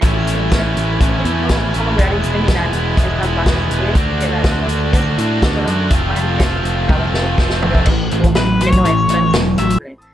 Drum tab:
CC |----------------|----------------|----------------|----------------|
HH |x-x-x-x-x-x-x-x-|x-x-x-x-x-x-x-x-|x-x-x-x-x-x-x-x-|x-x-x-x---------|
SD |----o-------o---|----o-------o---|----o-------o---|----o-----o-oo--|
T1 |----------------|----------------|----------------|--------o-------|
FT |----------------|----------------|----------------|--------------o-|
BD |o---o---o---o---|o---o---o---o---|o---o---o---o---|o---o---o---o--o|

CC |x---------------|
HH |--xxx-xxx-x-x-xx|
SD |----o-------o---|
T1 |----------------|
FT |----------------|
BD |o--o---o--------|